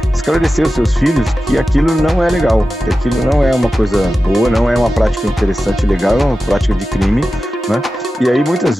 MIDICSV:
0, 0, Header, 1, 6, 480
1, 0, Start_track
1, 0, Tempo, 410959
1, 999, Time_signature, 4, 2, 24, 8
1, 10211, End_track
2, 0, Start_track
2, 0, Title_t, "Ambient pad"
2, 0, Program_c, 0, 92
2, 0, Note_on_c, 0, 65, 86
2, 0, Note_on_c, 0, 72, 94
2, 0, Note_on_c, 0, 77, 95
2, 10211, Note_off_c, 0, 65, 0
2, 10211, Note_off_c, 0, 72, 0
2, 10211, Note_off_c, 0, 77, 0
2, 10211, End_track
3, 0, Start_track
3, 0, Title_t, "Synth arpeggio sound"
3, 0, Program_c, 1, 84
3, 38, Note_on_c, 1, 66, 85
3, 81, Note_off_c, 1, 66, 0
3, 158, Note_on_c, 1, 65, 99
3, 201, Note_off_c, 1, 65, 0
3, 278, Note_on_c, 1, 77, 80
3, 321, Note_off_c, 1, 77, 0
3, 399, Note_on_c, 1, 65, 104
3, 441, Note_off_c, 1, 65, 0
3, 519, Note_on_c, 1, 65, 87
3, 582, Note_off_c, 1, 65, 0
3, 638, Note_on_c, 1, 65, 74
3, 681, Note_off_c, 1, 65, 0
3, 758, Note_on_c, 1, 66, 109
3, 801, Note_off_c, 1, 66, 0
3, 878, Note_on_c, 1, 63, 80
3, 942, Note_off_c, 1, 63, 0
3, 998, Note_on_c, 1, 66, 84
3, 1040, Note_off_c, 1, 66, 0
3, 1119, Note_on_c, 1, 65, 104
3, 1161, Note_off_c, 1, 65, 0
3, 1238, Note_on_c, 1, 65, 102
3, 1302, Note_off_c, 1, 65, 0
3, 1358, Note_on_c, 1, 65, 100
3, 1401, Note_off_c, 1, 65, 0
3, 1598, Note_on_c, 1, 65, 81
3, 1640, Note_off_c, 1, 65, 0
3, 1718, Note_on_c, 1, 66, 99
3, 1760, Note_off_c, 1, 66, 0
3, 1838, Note_on_c, 1, 63, 77
3, 1902, Note_off_c, 1, 63, 0
3, 1958, Note_on_c, 1, 66, 84
3, 2000, Note_off_c, 1, 66, 0
3, 2078, Note_on_c, 1, 65, 106
3, 2120, Note_off_c, 1, 65, 0
3, 2198, Note_on_c, 1, 65, 79
3, 2240, Note_off_c, 1, 65, 0
3, 2318, Note_on_c, 1, 72, 78
3, 2344, Note_off_c, 1, 72, 0
3, 2438, Note_on_c, 1, 66, 87
3, 2463, Note_off_c, 1, 66, 0
3, 2558, Note_on_c, 1, 65, 74
3, 2600, Note_off_c, 1, 65, 0
3, 2678, Note_on_c, 1, 65, 83
3, 2742, Note_off_c, 1, 65, 0
3, 2798, Note_on_c, 1, 77, 104
3, 2824, Note_off_c, 1, 77, 0
3, 2918, Note_on_c, 1, 65, 84
3, 2960, Note_off_c, 1, 65, 0
3, 3038, Note_on_c, 1, 65, 100
3, 3080, Note_off_c, 1, 65, 0
3, 3158, Note_on_c, 1, 77, 73
3, 3200, Note_off_c, 1, 77, 0
3, 3278, Note_on_c, 1, 65, 74
3, 3321, Note_off_c, 1, 65, 0
3, 3398, Note_on_c, 1, 66, 85
3, 3440, Note_off_c, 1, 66, 0
3, 3518, Note_on_c, 1, 65, 73
3, 3544, Note_off_c, 1, 65, 0
3, 3638, Note_on_c, 1, 65, 76
3, 3680, Note_off_c, 1, 65, 0
3, 3758, Note_on_c, 1, 77, 73
3, 3801, Note_off_c, 1, 77, 0
3, 3878, Note_on_c, 1, 66, 83
3, 3921, Note_off_c, 1, 66, 0
3, 3998, Note_on_c, 1, 65, 102
3, 4041, Note_off_c, 1, 65, 0
3, 4118, Note_on_c, 1, 77, 80
3, 4161, Note_off_c, 1, 77, 0
3, 4238, Note_on_c, 1, 65, 101
3, 4280, Note_off_c, 1, 65, 0
3, 4358, Note_on_c, 1, 65, 87
3, 4422, Note_off_c, 1, 65, 0
3, 4478, Note_on_c, 1, 65, 75
3, 4520, Note_off_c, 1, 65, 0
3, 4598, Note_on_c, 1, 66, 104
3, 4640, Note_off_c, 1, 66, 0
3, 4718, Note_on_c, 1, 63, 76
3, 4782, Note_off_c, 1, 63, 0
3, 4838, Note_on_c, 1, 66, 83
3, 4880, Note_off_c, 1, 66, 0
3, 4958, Note_on_c, 1, 65, 106
3, 5000, Note_off_c, 1, 65, 0
3, 5078, Note_on_c, 1, 65, 99
3, 5141, Note_off_c, 1, 65, 0
3, 5198, Note_on_c, 1, 65, 99
3, 5240, Note_off_c, 1, 65, 0
3, 5318, Note_on_c, 1, 65, 85
3, 5382, Note_off_c, 1, 65, 0
3, 5438, Note_on_c, 1, 65, 78
3, 5480, Note_off_c, 1, 65, 0
3, 5558, Note_on_c, 1, 66, 100
3, 5600, Note_off_c, 1, 66, 0
3, 5678, Note_on_c, 1, 63, 77
3, 5741, Note_off_c, 1, 63, 0
3, 5798, Note_on_c, 1, 66, 85
3, 5840, Note_off_c, 1, 66, 0
3, 5918, Note_on_c, 1, 65, 101
3, 5961, Note_off_c, 1, 65, 0
3, 6038, Note_on_c, 1, 65, 102
3, 6102, Note_off_c, 1, 65, 0
3, 6159, Note_on_c, 1, 65, 101
3, 6201, Note_off_c, 1, 65, 0
3, 6279, Note_on_c, 1, 65, 90
3, 6342, Note_off_c, 1, 65, 0
3, 6399, Note_on_c, 1, 77, 75
3, 6441, Note_off_c, 1, 77, 0
3, 6519, Note_on_c, 1, 66, 112
3, 6561, Note_off_c, 1, 66, 0
3, 6639, Note_on_c, 1, 63, 77
3, 6702, Note_off_c, 1, 63, 0
3, 6759, Note_on_c, 1, 65, 88
3, 6801, Note_off_c, 1, 65, 0
3, 6879, Note_on_c, 1, 65, 107
3, 6921, Note_off_c, 1, 65, 0
3, 6998, Note_on_c, 1, 77, 78
3, 7041, Note_off_c, 1, 77, 0
3, 7119, Note_on_c, 1, 65, 75
3, 7161, Note_off_c, 1, 65, 0
3, 7238, Note_on_c, 1, 66, 85
3, 7280, Note_off_c, 1, 66, 0
3, 7358, Note_on_c, 1, 65, 74
3, 7384, Note_off_c, 1, 65, 0
3, 7479, Note_on_c, 1, 65, 76
3, 7521, Note_off_c, 1, 65, 0
3, 7598, Note_on_c, 1, 77, 79
3, 7641, Note_off_c, 1, 77, 0
3, 7718, Note_on_c, 1, 66, 83
3, 7761, Note_off_c, 1, 66, 0
3, 7838, Note_on_c, 1, 65, 99
3, 7880, Note_off_c, 1, 65, 0
3, 7958, Note_on_c, 1, 77, 78
3, 8001, Note_off_c, 1, 77, 0
3, 8078, Note_on_c, 1, 65, 100
3, 8121, Note_off_c, 1, 65, 0
3, 8198, Note_on_c, 1, 65, 85
3, 8262, Note_off_c, 1, 65, 0
3, 8318, Note_on_c, 1, 65, 77
3, 8361, Note_off_c, 1, 65, 0
3, 8438, Note_on_c, 1, 66, 101
3, 8480, Note_off_c, 1, 66, 0
3, 8558, Note_on_c, 1, 63, 79
3, 8622, Note_off_c, 1, 63, 0
3, 8678, Note_on_c, 1, 66, 90
3, 8720, Note_off_c, 1, 66, 0
3, 8798, Note_on_c, 1, 65, 100
3, 8840, Note_off_c, 1, 65, 0
3, 8918, Note_on_c, 1, 65, 101
3, 8982, Note_off_c, 1, 65, 0
3, 9038, Note_on_c, 1, 65, 101
3, 9080, Note_off_c, 1, 65, 0
3, 9157, Note_on_c, 1, 65, 85
3, 9221, Note_off_c, 1, 65, 0
3, 9278, Note_on_c, 1, 65, 79
3, 9320, Note_off_c, 1, 65, 0
3, 9398, Note_on_c, 1, 66, 100
3, 9440, Note_off_c, 1, 66, 0
3, 9518, Note_on_c, 1, 63, 77
3, 9581, Note_off_c, 1, 63, 0
3, 9638, Note_on_c, 1, 66, 82
3, 9680, Note_off_c, 1, 66, 0
3, 9758, Note_on_c, 1, 65, 102
3, 9800, Note_off_c, 1, 65, 0
3, 9878, Note_on_c, 1, 77, 77
3, 9941, Note_off_c, 1, 77, 0
3, 9998, Note_on_c, 1, 78, 75
3, 10040, Note_off_c, 1, 78, 0
3, 10118, Note_on_c, 1, 65, 85
3, 10182, Note_off_c, 1, 65, 0
3, 10211, End_track
4, 0, Start_track
4, 0, Title_t, "Synth texture"
4, 0, Program_c, 2, 99
4, 0, Note_on_c, 2, 63, 90
4, 10211, Note_off_c, 2, 63, 0
4, 10211, End_track
5, 0, Start_track
5, 0, Title_t, "Analog synth bass"
5, 0, Program_c, 3, 38
5, 158, Note_on_c, 3, 29, 78
5, 238, Note_off_c, 3, 29, 0
5, 398, Note_on_c, 3, 29, 79
5, 478, Note_off_c, 3, 29, 0
5, 758, Note_on_c, 3, 29, 99
5, 838, Note_off_c, 3, 29, 0
5, 878, Note_on_c, 3, 29, 86
5, 958, Note_off_c, 3, 29, 0
5, 1118, Note_on_c, 3, 29, 77
5, 1198, Note_off_c, 3, 29, 0
5, 1358, Note_on_c, 3, 29, 78
5, 1438, Note_off_c, 3, 29, 0
5, 1718, Note_on_c, 3, 27, 95
5, 1798, Note_off_c, 3, 27, 0
5, 1838, Note_on_c, 3, 29, 80
5, 1918, Note_off_c, 3, 29, 0
5, 2078, Note_on_c, 3, 30, 79
5, 2158, Note_off_c, 3, 30, 0
5, 2318, Note_on_c, 3, 30, 81
5, 2398, Note_off_c, 3, 30, 0
5, 2678, Note_on_c, 3, 29, 100
5, 2758, Note_off_c, 3, 29, 0
5, 2798, Note_on_c, 3, 29, 82
5, 2878, Note_off_c, 3, 29, 0
5, 3038, Note_on_c, 3, 29, 76
5, 3118, Note_off_c, 3, 29, 0
5, 3278, Note_on_c, 3, 29, 81
5, 3358, Note_off_c, 3, 29, 0
5, 3638, Note_on_c, 3, 29, 96
5, 3718, Note_off_c, 3, 29, 0
5, 3758, Note_on_c, 3, 29, 81
5, 3838, Note_off_c, 3, 29, 0
5, 3998, Note_on_c, 3, 29, 78
5, 4078, Note_off_c, 3, 29, 0
5, 4238, Note_on_c, 3, 29, 82
5, 4318, Note_off_c, 3, 29, 0
5, 4598, Note_on_c, 3, 29, 100
5, 4678, Note_off_c, 3, 29, 0
5, 4718, Note_on_c, 3, 29, 80
5, 4798, Note_off_c, 3, 29, 0
5, 4958, Note_on_c, 3, 29, 76
5, 5038, Note_off_c, 3, 29, 0
5, 5198, Note_on_c, 3, 29, 83
5, 5278, Note_off_c, 3, 29, 0
5, 5558, Note_on_c, 3, 27, 99
5, 5638, Note_off_c, 3, 27, 0
5, 5678, Note_on_c, 3, 29, 82
5, 5758, Note_off_c, 3, 29, 0
5, 5918, Note_on_c, 3, 29, 79
5, 5998, Note_off_c, 3, 29, 0
5, 6158, Note_on_c, 3, 29, 80
5, 6238, Note_off_c, 3, 29, 0
5, 6518, Note_on_c, 3, 29, 99
5, 6598, Note_off_c, 3, 29, 0
5, 6638, Note_on_c, 3, 29, 84
5, 6718, Note_off_c, 3, 29, 0
5, 6878, Note_on_c, 3, 29, 77
5, 6958, Note_off_c, 3, 29, 0
5, 7118, Note_on_c, 3, 29, 80
5, 7198, Note_off_c, 3, 29, 0
5, 7478, Note_on_c, 3, 29, 98
5, 7558, Note_off_c, 3, 29, 0
5, 7598, Note_on_c, 3, 29, 82
5, 7678, Note_off_c, 3, 29, 0
5, 7838, Note_on_c, 3, 29, 81
5, 7918, Note_off_c, 3, 29, 0
5, 8078, Note_on_c, 3, 29, 79
5, 8158, Note_off_c, 3, 29, 0
5, 8438, Note_on_c, 3, 29, 99
5, 8518, Note_off_c, 3, 29, 0
5, 8558, Note_on_c, 3, 29, 86
5, 8638, Note_off_c, 3, 29, 0
5, 10211, End_track
6, 0, Start_track
6, 0, Title_t, "Drums"
6, 38, Note_on_c, 9, 36, 121
6, 38, Note_on_c, 9, 42, 69
6, 155, Note_off_c, 9, 36, 0
6, 155, Note_off_c, 9, 42, 0
6, 158, Note_on_c, 9, 37, 38
6, 275, Note_off_c, 9, 37, 0
6, 278, Note_on_c, 9, 46, 108
6, 395, Note_off_c, 9, 46, 0
6, 398, Note_on_c, 9, 42, 68
6, 515, Note_off_c, 9, 42, 0
6, 518, Note_on_c, 9, 36, 127
6, 518, Note_on_c, 9, 37, 41
6, 518, Note_on_c, 9, 39, 127
6, 518, Note_on_c, 9, 42, 68
6, 635, Note_off_c, 9, 36, 0
6, 635, Note_off_c, 9, 37, 0
6, 635, Note_off_c, 9, 39, 0
6, 635, Note_off_c, 9, 42, 0
6, 758, Note_on_c, 9, 37, 82
6, 758, Note_on_c, 9, 46, 99
6, 875, Note_off_c, 9, 37, 0
6, 875, Note_off_c, 9, 46, 0
6, 878, Note_on_c, 9, 42, 67
6, 995, Note_off_c, 9, 42, 0
6, 998, Note_on_c, 9, 36, 125
6, 999, Note_on_c, 9, 37, 42
6, 999, Note_on_c, 9, 42, 65
6, 1115, Note_off_c, 9, 36, 0
6, 1115, Note_off_c, 9, 37, 0
6, 1115, Note_off_c, 9, 42, 0
6, 1238, Note_on_c, 9, 46, 105
6, 1355, Note_off_c, 9, 46, 0
6, 1358, Note_on_c, 9, 37, 41
6, 1358, Note_on_c, 9, 42, 65
6, 1475, Note_off_c, 9, 37, 0
6, 1475, Note_off_c, 9, 42, 0
6, 1478, Note_on_c, 9, 36, 122
6, 1478, Note_on_c, 9, 39, 115
6, 1478, Note_on_c, 9, 42, 64
6, 1595, Note_off_c, 9, 36, 0
6, 1595, Note_off_c, 9, 39, 0
6, 1595, Note_off_c, 9, 42, 0
6, 1598, Note_on_c, 9, 37, 84
6, 1715, Note_off_c, 9, 37, 0
6, 1718, Note_on_c, 9, 46, 102
6, 1835, Note_off_c, 9, 46, 0
6, 1838, Note_on_c, 9, 37, 39
6, 1838, Note_on_c, 9, 42, 63
6, 1955, Note_off_c, 9, 37, 0
6, 1955, Note_off_c, 9, 42, 0
6, 1958, Note_on_c, 9, 36, 127
6, 1958, Note_on_c, 9, 42, 64
6, 2075, Note_off_c, 9, 36, 0
6, 2075, Note_off_c, 9, 42, 0
6, 2198, Note_on_c, 9, 37, 42
6, 2198, Note_on_c, 9, 46, 110
6, 2315, Note_off_c, 9, 37, 0
6, 2315, Note_off_c, 9, 46, 0
6, 2318, Note_on_c, 9, 42, 65
6, 2435, Note_off_c, 9, 42, 0
6, 2438, Note_on_c, 9, 36, 122
6, 2438, Note_on_c, 9, 37, 86
6, 2438, Note_on_c, 9, 39, 125
6, 2438, Note_on_c, 9, 42, 65
6, 2555, Note_off_c, 9, 36, 0
6, 2555, Note_off_c, 9, 37, 0
6, 2555, Note_off_c, 9, 39, 0
6, 2555, Note_off_c, 9, 42, 0
6, 2678, Note_on_c, 9, 37, 39
6, 2678, Note_on_c, 9, 46, 103
6, 2795, Note_off_c, 9, 37, 0
6, 2795, Note_off_c, 9, 46, 0
6, 2798, Note_on_c, 9, 42, 63
6, 2915, Note_off_c, 9, 42, 0
6, 2918, Note_on_c, 9, 36, 119
6, 2918, Note_on_c, 9, 42, 69
6, 3035, Note_off_c, 9, 36, 0
6, 3035, Note_off_c, 9, 42, 0
6, 3158, Note_on_c, 9, 37, 42
6, 3158, Note_on_c, 9, 46, 110
6, 3275, Note_off_c, 9, 37, 0
6, 3275, Note_off_c, 9, 46, 0
6, 3278, Note_on_c, 9, 42, 67
6, 3395, Note_off_c, 9, 42, 0
6, 3398, Note_on_c, 9, 36, 120
6, 3398, Note_on_c, 9, 37, 83
6, 3398, Note_on_c, 9, 39, 112
6, 3398, Note_on_c, 9, 42, 64
6, 3515, Note_off_c, 9, 36, 0
6, 3515, Note_off_c, 9, 37, 0
6, 3515, Note_off_c, 9, 39, 0
6, 3515, Note_off_c, 9, 42, 0
6, 3639, Note_on_c, 9, 37, 45
6, 3639, Note_on_c, 9, 46, 99
6, 3755, Note_off_c, 9, 37, 0
6, 3755, Note_off_c, 9, 46, 0
6, 3758, Note_on_c, 9, 42, 60
6, 3875, Note_off_c, 9, 42, 0
6, 3878, Note_on_c, 9, 36, 120
6, 3878, Note_on_c, 9, 42, 66
6, 3995, Note_off_c, 9, 36, 0
6, 3995, Note_off_c, 9, 42, 0
6, 3999, Note_on_c, 9, 37, 43
6, 4116, Note_off_c, 9, 37, 0
6, 4118, Note_on_c, 9, 46, 111
6, 4235, Note_off_c, 9, 46, 0
6, 4239, Note_on_c, 9, 37, 87
6, 4239, Note_on_c, 9, 42, 63
6, 4356, Note_off_c, 9, 37, 0
6, 4356, Note_off_c, 9, 42, 0
6, 4358, Note_on_c, 9, 36, 118
6, 4359, Note_on_c, 9, 39, 123
6, 4359, Note_on_c, 9, 42, 66
6, 4475, Note_off_c, 9, 36, 0
6, 4476, Note_off_c, 9, 39, 0
6, 4476, Note_off_c, 9, 42, 0
6, 4478, Note_on_c, 9, 37, 38
6, 4595, Note_off_c, 9, 37, 0
6, 4599, Note_on_c, 9, 46, 95
6, 4715, Note_off_c, 9, 46, 0
6, 4719, Note_on_c, 9, 42, 61
6, 4836, Note_off_c, 9, 42, 0
6, 4838, Note_on_c, 9, 36, 119
6, 4839, Note_on_c, 9, 37, 44
6, 4839, Note_on_c, 9, 42, 69
6, 4955, Note_off_c, 9, 36, 0
6, 4955, Note_off_c, 9, 37, 0
6, 4955, Note_off_c, 9, 42, 0
6, 5078, Note_on_c, 9, 37, 82
6, 5078, Note_on_c, 9, 46, 96
6, 5195, Note_off_c, 9, 37, 0
6, 5195, Note_off_c, 9, 46, 0
6, 5198, Note_on_c, 9, 42, 67
6, 5315, Note_off_c, 9, 42, 0
6, 5318, Note_on_c, 9, 36, 118
6, 5318, Note_on_c, 9, 37, 42
6, 5318, Note_on_c, 9, 39, 112
6, 5318, Note_on_c, 9, 42, 64
6, 5435, Note_off_c, 9, 36, 0
6, 5435, Note_off_c, 9, 37, 0
6, 5435, Note_off_c, 9, 39, 0
6, 5435, Note_off_c, 9, 42, 0
6, 5558, Note_on_c, 9, 46, 91
6, 5675, Note_off_c, 9, 46, 0
6, 5678, Note_on_c, 9, 37, 42
6, 5678, Note_on_c, 9, 42, 65
6, 5795, Note_off_c, 9, 37, 0
6, 5795, Note_off_c, 9, 42, 0
6, 5798, Note_on_c, 9, 36, 115
6, 5798, Note_on_c, 9, 42, 70
6, 5915, Note_off_c, 9, 36, 0
6, 5915, Note_off_c, 9, 42, 0
6, 5918, Note_on_c, 9, 37, 86
6, 6035, Note_off_c, 9, 37, 0
6, 6038, Note_on_c, 9, 46, 102
6, 6155, Note_off_c, 9, 46, 0
6, 6159, Note_on_c, 9, 37, 44
6, 6159, Note_on_c, 9, 42, 70
6, 6276, Note_off_c, 9, 37, 0
6, 6276, Note_off_c, 9, 42, 0
6, 6278, Note_on_c, 9, 36, 117
6, 6279, Note_on_c, 9, 39, 119
6, 6279, Note_on_c, 9, 42, 67
6, 6395, Note_off_c, 9, 36, 0
6, 6395, Note_off_c, 9, 39, 0
6, 6395, Note_off_c, 9, 42, 0
6, 6519, Note_on_c, 9, 37, 43
6, 6519, Note_on_c, 9, 46, 94
6, 6635, Note_off_c, 9, 37, 0
6, 6635, Note_off_c, 9, 46, 0
6, 6639, Note_on_c, 9, 42, 66
6, 6755, Note_off_c, 9, 42, 0
6, 6758, Note_on_c, 9, 36, 118
6, 6759, Note_on_c, 9, 37, 86
6, 6759, Note_on_c, 9, 42, 72
6, 6875, Note_off_c, 9, 36, 0
6, 6875, Note_off_c, 9, 37, 0
6, 6875, Note_off_c, 9, 42, 0
6, 6999, Note_on_c, 9, 37, 40
6, 6999, Note_on_c, 9, 46, 99
6, 7115, Note_off_c, 9, 37, 0
6, 7115, Note_off_c, 9, 46, 0
6, 7118, Note_on_c, 9, 42, 69
6, 7235, Note_off_c, 9, 42, 0
6, 7238, Note_on_c, 9, 36, 113
6, 7238, Note_on_c, 9, 39, 117
6, 7238, Note_on_c, 9, 42, 68
6, 7355, Note_off_c, 9, 36, 0
6, 7355, Note_off_c, 9, 39, 0
6, 7355, Note_off_c, 9, 42, 0
6, 7359, Note_on_c, 9, 37, 41
6, 7476, Note_off_c, 9, 37, 0
6, 7479, Note_on_c, 9, 46, 97
6, 7595, Note_off_c, 9, 46, 0
6, 7598, Note_on_c, 9, 37, 80
6, 7598, Note_on_c, 9, 42, 67
6, 7715, Note_off_c, 9, 37, 0
6, 7715, Note_off_c, 9, 42, 0
6, 7718, Note_on_c, 9, 36, 110
6, 7718, Note_on_c, 9, 42, 70
6, 7835, Note_off_c, 9, 36, 0
6, 7835, Note_off_c, 9, 42, 0
6, 7838, Note_on_c, 9, 37, 40
6, 7955, Note_off_c, 9, 37, 0
6, 7958, Note_on_c, 9, 46, 103
6, 8075, Note_off_c, 9, 46, 0
6, 8078, Note_on_c, 9, 42, 70
6, 8195, Note_off_c, 9, 42, 0
6, 8198, Note_on_c, 9, 36, 116
6, 8199, Note_on_c, 9, 37, 42
6, 8199, Note_on_c, 9, 39, 127
6, 8199, Note_on_c, 9, 42, 72
6, 8315, Note_off_c, 9, 36, 0
6, 8315, Note_off_c, 9, 37, 0
6, 8315, Note_off_c, 9, 39, 0
6, 8315, Note_off_c, 9, 42, 0
6, 8439, Note_on_c, 9, 37, 86
6, 8439, Note_on_c, 9, 46, 90
6, 8555, Note_off_c, 9, 37, 0
6, 8555, Note_off_c, 9, 46, 0
6, 8559, Note_on_c, 9, 42, 71
6, 8675, Note_off_c, 9, 42, 0
6, 8678, Note_on_c, 9, 37, 40
6, 8678, Note_on_c, 9, 42, 70
6, 8795, Note_off_c, 9, 37, 0
6, 8795, Note_off_c, 9, 42, 0
6, 8918, Note_on_c, 9, 46, 104
6, 9035, Note_off_c, 9, 46, 0
6, 9039, Note_on_c, 9, 37, 40
6, 9039, Note_on_c, 9, 42, 70
6, 9155, Note_off_c, 9, 37, 0
6, 9155, Note_off_c, 9, 42, 0
6, 9158, Note_on_c, 9, 39, 125
6, 9158, Note_on_c, 9, 42, 70
6, 9275, Note_off_c, 9, 39, 0
6, 9275, Note_off_c, 9, 42, 0
6, 9278, Note_on_c, 9, 37, 81
6, 9395, Note_off_c, 9, 37, 0
6, 9398, Note_on_c, 9, 46, 94
6, 9515, Note_off_c, 9, 46, 0
6, 9518, Note_on_c, 9, 37, 38
6, 9518, Note_on_c, 9, 42, 68
6, 9635, Note_off_c, 9, 37, 0
6, 9635, Note_off_c, 9, 42, 0
6, 9638, Note_on_c, 9, 42, 73
6, 9755, Note_off_c, 9, 42, 0
6, 9878, Note_on_c, 9, 37, 39
6, 9878, Note_on_c, 9, 46, 104
6, 9995, Note_off_c, 9, 37, 0
6, 9995, Note_off_c, 9, 46, 0
6, 9998, Note_on_c, 9, 42, 72
6, 10115, Note_off_c, 9, 42, 0
6, 10118, Note_on_c, 9, 37, 82
6, 10118, Note_on_c, 9, 39, 126
6, 10118, Note_on_c, 9, 42, 75
6, 10118, Note_on_c, 9, 48, 65
6, 10211, Note_off_c, 9, 37, 0
6, 10211, Note_off_c, 9, 39, 0
6, 10211, Note_off_c, 9, 42, 0
6, 10211, Note_off_c, 9, 48, 0
6, 10211, End_track
0, 0, End_of_file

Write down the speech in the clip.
esclarecer os seus filhos que aquilo não é legal, que aquilo não é uma coisa boa, não é uma prática interessante legal, é uma prática de crime, né? E aí muitas